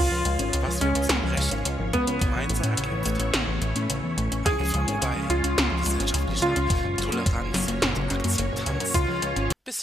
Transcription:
Already playing: G#3 C#4 F4 C#5
0.11 C#2 F3
0.25 C#2 G#3, closed hi-hat
0.39 G#1 C#4, closed hi-hat
0.53 C#2 C#3, closed hi-hat
0.67 C#2 F3
0.81 C#2 G#3 C#4, closed hi-hat
0.95 C#2 C#4, closed hi-hat
1.09 C#2 C#3, snare, closed hi-hat
1.23 C#2 F3
1.37 C#2 G#3, closed hi-hat
1.51 G#1 C#4, closed hi-hat
1.65 C#2 C#3, closed hi-hat
1.79 G#1 F3
1.93 C#2 G#3 B3, kick, closed hi-hat
2.07 C#2 C#4, closed hi-hat
2.21 A1 C#3 A3 C#4 E4, kick, closed hi-hat
2.35 A1 E3
2.49 A1 A3, closed hi-hat
2.63 A2 C#4, closed hi-hat
2.77 A1 C#3, closed hi-hat
2.92 A1 E3
3.05 A1 A3, closed hi-hat
3.20 A1 C#4, closed hi-hat
3.33 A1 C#3, snare, closed hi-hat
3.47 A1 E3
3.62 A1 A3, closed hi-hat
3.76 A2 C#4, closed hi-hat
3.90 A1 C#3, closed hi-hat
4.03 E2 E3
4.17 A1 A3, closed hi-hat
4.32 A1 C#4, closed hi-hat
4.46 C#2 C#3 G#3 F4 G#4 C#5, kick, closed hi-hat
4.60 C#2 F3
4.74 C#2 G#3, closed hi-hat
4.88 G#1 C#4, closed hi-hat
5.02 C#2 C#3, closed hi-hat
5.16 C#2 F3
5.30 C#2 G#3 F4, closed hi-hat
5.44 C#2 C#4, closed hi-hat
5.58 C#2 C#3, snare, closed hi-hat
5.72 C#2 F3
5.86 C#2 G#3, closed hi-hat
6.00 G#1 C#4, closed hi-hat
6.14 C#2 C#3, closed hi-hat
6.28 G#1 F3
6.42 C#2 G#3 F4, closed hi-hat
6.56 C#2 C#4, closed hi-hat
6.70 F#1 A#2 F#3 A#3, kick, closed hi-hat
6.84 F#1 C#3
6.98 F#1 F#3, closed hi-hat
7.12 F#2 A#3, closed hi-hat
7.26 F#1 A#2, kick, closed hi-hat
7.40 F#1 C#3
7.54 F#1 F#3, snare, closed hi-hat
7.68 F#1 A#3, closed hi-hat
7.82 F#1 A#2, snare, closed hi-hat
7.96 F#1 C#3
8.10 F#1 C#4, closed hi-hat
8.24 F#2 A#3, closed hi-hat
8.38 F#1 A#3, closed hi-hat
8.52 F#1 A#2
8.66 C#2 A#2, closed hi-hat
8.80 F#2 A#4, closed hi-hat
8.94 C#2 C#3 G#3 F4, kick, closed hi-hat
9.08 C#2 F3
9.22 C#2 G#3, closed hi-hat
9.36 G#1 C#4, closed hi-hat

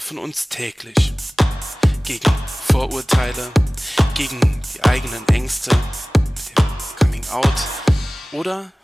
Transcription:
0.97 kick, closed hi-hat
1.08 closed hi-hat
1.18 open hi-hat
1.29 closed hi-hat
1.40 kick, clap, closed hi-hat
1.51 closed hi-hat
1.62 open hi-hat
1.72 closed hi-hat
1.83 kick, closed hi-hat
1.94 closed hi-hat
2.05 open hi-hat
2.16 closed hi-hat
2.26 kick, clap, closed hi-hat
2.37 closed hi-hat
2.48 open hi-hat
2.59 closed hi-hat
2.70 kick, closed hi-hat
2.80 closed hi-hat
2.91 open hi-hat
3.02 closed hi-hat
3.13 kick, clap, closed hi-hat
3.24 closed hi-hat
3.34 open hi-hat
3.45 closed hi-hat
3.56 kick, closed hi-hat
3.67 closed hi-hat
3.77 open hi-hat
3.88 closed hi-hat
3.99 kick, clap, closed hi-hat
4.10 closed hi-hat
4.21 open hi-hat
4.31 closed hi-hat
4.42 kick, closed hi-hat
4.53 closed hi-hat
4.64 open hi-hat
4.75 closed hi-hat
4.85 kick, clap, closed hi-hat
4.96 closed hi-hat
5.07 open hi-hat
5.18 closed hi-hat
5.29 kick, closed hi-hat
5.39 closed hi-hat
5.50 open hi-hat
5.61 closed hi-hat
5.72 kick, clap, closed hi-hat
5.83 closed hi-hat
5.93 open hi-hat
6.04 closed hi-hat
6.15 kick, closed hi-hat
6.26 closed hi-hat
6.36 open hi-hat
6.47 closed hi-hat
6.58 kick, clap, closed hi-hat
6.69 closed hi-hat
6.80 open hi-hat
6.90 closed hi-hat
7.01 kick, closed hi-hat
7.12 closed hi-hat
7.23 open hi-hat
7.34 closed hi-hat
7.44 kick, clap, closed hi-hat
7.55 closed hi-hat
7.66 open hi-hat
7.77 closed hi-hat
7.88 kick, crash

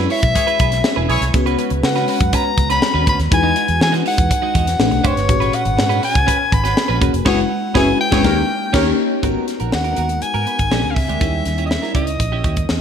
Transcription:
Already playing: G#3 C#4 E4 F#4 B4
0.10 E4 G#4 C#5 E5, open hi-hat
0.22 B1, muted clean electric guitar stroke, kick, closed hi-hat
0.35 E4 G#4 C#5, muted clean electric guitar stroke, kick, closed hi-hat
0.47 E4 G#4 B4, closed hi-hat
0.59 B1 E4 G#4 B4, kick, closed hi-hat
0.72 muted clean electric guitar stroke, snare, closed hi-hat
0.84 muted clean electric guitar stroke, snare
0.96 E1 E4 G#4 B4
1.09 B1 E4 G#4 B4 C#5, open hi-hat
1.21 C2, muted clean electric guitar stroke, snare, closed hi-hat
1.34 C#2 G#3 B3 C#4 F#4 B4, muted clean electric guitar stroke, kick, closed hi-hat
1.46 C#4 F#4 B4, closed hi-hat
1.58 C#4 F#4 B4, closed hi-hat
1.70 C#2, muted clean electric guitar stroke, closed hi-hat
1.83 C#3 F#5, muted clean electric guitar stroke, snare
1.96 C#4 F#4 B4, snare, closed hi-hat
2.08 C#4 F#4 B4, open hi-hat
2.20 F#2, muted clean electric guitar stroke, kick, closed hi-hat
2.33 C#4 F#4 B4 A#5, kick, closed hi-hat
2.45 muted clean electric guitar stroke
2.57 C#2, muted clean electric guitar stroke, kick, closed hi-hat
2.70 C#4 F#4 B4 B5, snare, closed hi-hat
2.82 muted clean electric guitar stroke, snare
2.94 D#2 C#4 F#4 B4
3.06 D2 C#4 F#4 B4 B5, kick, closed hi-hat
3.19 D#2, muted clean electric guitar stroke, snare, closed hi-hat
3.31 E2 G#3 D#4 E4 F#4 B4 G#5, muted clean electric guitar stroke, kick, closed hi-hat
3.43 G#3 D#4 F#4
3.55 G#3 D#4 F#4, closed hi-hat
3.68 E2, muted clean electric guitar stroke, closed hi-hat
3.81 E3 G#5, muted clean electric guitar stroke, snare
3.92 G#3 D#4 F#4, snare, closed hi-hat
4.05 G#3 D#4 G#4 F#5, open hi-hat
4.18 E2, muted clean electric guitar stroke, kick, closed hi-hat
4.29 muted clean electric guitar stroke, kick, closed hi-hat
4.42 G#3 D#4 F#4
4.54 E2 G#3 D#4 F#4, kick, closed hi-hat
4.66 muted clean electric guitar stroke, snare, closed hi-hat
4.79 A1 A3 C4 D4 G4 B4, snare
4.91 B1, muted clean electric guitar stroke, closed hi-hat
5.04 F#1 D4 G4 C5 C#5, kick, closed hi-hat
5.16 G1, muted clean electric guitar stroke, snare, closed hi-hat
5.28 G#1 A#2 C#4 F#4 G#4 B4, muted clean electric guitar stroke, kick, closed hi-hat
5.40 C#4 F#4 B4, closed hi-hat
5.52 C#4 F#4 B4 F#5, closed hi-hat
5.65 G#1, muted clean electric guitar stroke, closed hi-hat
5.77 G#2, muted clean electric guitar stroke, snare
5.89 C#4 F#4 B4, closed hi-hat
6.02 C#4 F#4 B4 G#5, open hi-hat
6.14 C#2, muted clean electric guitar stroke, kick, closed hi-hat
6.26 C#4 F#4 B4, kick, closed hi-hat
6.39 muted clean electric guitar stroke
6.52 G#1 B5, muted clean electric guitar stroke, kick, closed hi-hat
6.64 C#4 F#4 B4, snare, closed hi-hat
6.76 muted clean electric guitar stroke, snare
6.88 A#1 C#4 F#4 B4
7.01 E1 A#3 C#4 F#4 G#4 A#4 B4, kick, closed hi-hat
7.14 F1, muted clean electric guitar stroke, closed hi-hat
7.25 F#1 G#3 C#4 E4 F#4 G#4 B4 C#5 F#5, kick, snare, crash
7.74 F#1 G#3 C#4 E4 F#4 G#4 B4 C#5 G#5, kick, snare
8.01 G5
8.11 F#1 G#3 C#4 E4 F#4 G#4 B4 C#5, kick, snare
8.23 D#2 A#3 C#4 D#4 G4 A#4 C#5, kick, snare
8.73 D#2 A#3 C#4 D#4 G4 A#4 C#5, kick, snare, crash
9.22 G#1 G#3 B3 D#4 F#4 A#4, kick, closed hi-hat
9.47 muted clean electric guitar stroke, snare, closed hi-hat
9.60 A#1 B3 F#4 A#4, closed hi-hat
9.72 D#2 F#5, muted clean electric guitar stroke, snare
9.84 B3 F#4 A#4, closed hi-hat
9.97 D#2 B3 F#4 A#4, closed hi-hat
10.09 muted clean electric guitar stroke, closed hi-hat
10.22 G#5, muted clean electric guitar stroke, closed hi-hat
10.34 G#2 B3 F#4 A#4, closed hi-hat
10.46 B3 F#4 B4, closed hi-hat
10.58 G#1, muted clean electric guitar stroke, kick, closed hi-hat
10.71 A#1 G#3 C4 D4 G4 A#4, snare
10.83 D2, muted clean electric guitar stroke
10.90 F5
10.95 C#2 E5, muted clean electric guitar stroke, kick, open hi-hat
11.08 D2 G#3 D4 G4, closed hi-hat
11.20 D#2 G3 C#4 D#4 E4 G4 A#4, kick, closed hi-hat
11.45 D#2, muted clean electric guitar stroke, snare, closed hi-hat
11.58 C#4 E4 G4, closed hi-hat
11.66 D#5
11.70 E5, muted clean electric guitar stroke, snare
11.82 C#4 E4 A#4, snare
11.95 C#2 C#4 E4 G4 D#5, kick, closed hi-hat
12.07 muted clean electric guitar stroke, closed hi-hat
12.20 A#1, muted clean electric guitar stroke, kick, closed hi-hat
12.32 C#4 E4 G4
12.44 D#2 C#4 E4 G4, kick, closed hi-hat
12.57 muted clean electric guitar stroke, kick, closed hi-hat
12.69 E2, muted clean electric guitar stroke, snare

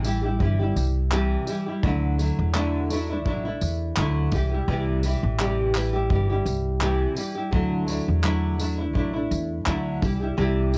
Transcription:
Already playing: A1
0.03 E3 G3 E4 G4, tambourine
0.23 G3 E4 G4
0.39 G1 E3 G3 E4 G4, kick
0.59 G3 E4 G4
0.76 C2, tambourine
1.11 C3 E3 G3 E4 G4, clap
1.47 E3 G3 E4 G4, tambourine
1.66 G3 E4 G4
1.83 D2 D3 F#3 A3 D4 E4, kick
2.18 F#3 A3 D4 E4, tambourine
2.39 E2
2.54 D3 F#3 A3 D4 E4, clap
2.90 F#3 A3 D4 E4, tambourine
3.09 A3 D4 E4
3.25 A1 F#3 A3 D4 E4, kick
3.45 A3 D4 E4
3.61 E2, tambourine
3.97 D2 D3 F#3 A3 D4 E4, clap
4.32 C2 E3 G3 E4 G4, kick, tambourine
4.52 G3 E4 G4
4.68 C2 C3 E3 G3 E4 G4
5.03 E3 G3 E4 G4, tambourine
5.23 A1
5.39 C3 E3 G3 E4 G4, clap
5.74 E3 G3 E4 G4, clap, tambourine
5.93 G3 E4 G4
6.10 G1 E3 G3 E4 G4, kick
6.30 G3 E4 G4
6.46 C2, tambourine
6.80 C3 E3 G3 E4 G4, clap
7.15 E3 G3 E4 G4, tambourine
7.35 G3 E4 G4
7.51 D2 D3 F#3 A3 D4 E4, kick
7.87 F#3 A3 D4 E4, tambourine
8.08 E2
8.22 D3 F#3 A3 D4 E4, clap
8.58 F#3 A3 D4 E4, tambourine
8.78 A3 D4 E4
8.93 A1 F#3 A3 D4 E4, kick
9.13 A3 D4 E4
9.31 E2, tambourine
9.66 D2 D3 F#3 A3 D4 E4, clap
10.01 C2 E3 G3 E4 G4, kick, tambourine
10.21 G3 E4 G4
10.37 C2 C3 E3 G3 E4 G4
10.72 E3 G3, tambourine

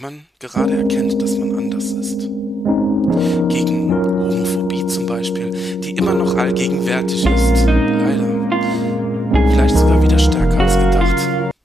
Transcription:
0.56 G#3 C4 C#4 A#4
2.65 G#3 C4 C#4 D#4
3.08 F3 B3 C#4 D#4 G#4
3.17 A#4
3.89 F#3 C#4 F4 A#4
5.99 F#3 C#4 F4 G#4
6.09 A#4
7.23 A#1 A#2 G#3 A#3 C4 C#4 F4 G#4 A#4
7.32 A#4
7.68 D#4
8.52 F4
9.31 C2 G#3 C4 C#4 D#4
9.35 G#4
9.73 C#2 D#3 F3 B3 D#4 F5
9.77 A#4
10.40 F1
10.56 F#1 C#3 F#3 C#4 F#4 F5
10.61 G#4
10.67 A#4
11.01 F4

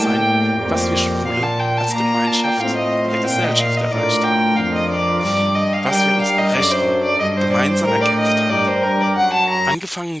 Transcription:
Already playing: A2 A#3 G4 D5
0.04 G5
0.57 F2 A#3 G4 D5
1.25 A#2 F5
1.43 A5
1.60 G5
1.78 A5
1.92 A#3 F4 D5 A#5
2.27 A5
2.44 G5
2.60 A2 C4 F4 C5 F5
2.76 D#5
3.11 F5
3.26 A#2 G5
3.44 D#5
3.60 F5
3.77 D#5
3.92 A2 D4 F4 A#4 D5
4.24 G5
4.57 F2 D4 F4 A#4 F5
4.75 D#5
4.90 D5
5.22 G2 D5
5.56 D#5
5.73 F5
5.89 G3 D4 G4 A#4 G5
6.22 F5
6.39 D#5
6.54 F#2 D4 A4 D5
6.71 C5
7.04 D5
7.19 G2 D#5
7.38 C5
7.53 D5
7.70 C5
7.84 A2 D4 G4 A#4
8.02 D5
8.18 D#5
8.50 G2 D4 G4 A#4 D5
8.68 C5
8.83 A#4
9.01 D5
9.16 F#2 F#5
9.34 A5
9.50 A#5

